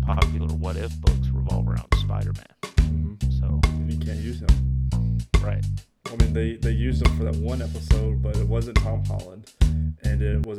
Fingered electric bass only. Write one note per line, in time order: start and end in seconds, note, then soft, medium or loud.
0.08 0.21 D2 medium
0.22 1.04 D#2 medium
1.07 1.47 C2 loud
1.51 1.76 A#1 loud
1.93 2.33 G1 medium
2.79 3.04 D#2 loud
3.22 3.48 C2 loud
3.49 3.63 D2 medium
3.64 4.45 D#2 loud
4.49 4.89 C2 loud
4.92 5.18 A#1 loud
5.34 5.74 G1 loud
6.20 6.46 D#2 loud
6.63 6.88 C2 loud
6.91 7.05 D2 medium
7.06 7.87 D#2 loud
7.91 8.31 C2 loud
8.35 8.60 A#1 loud
8.76 9.16 G1 loud
9.62 9.87 D#2 loud
10.05 10.30 C2 loud
10.33 10.44 D2 loud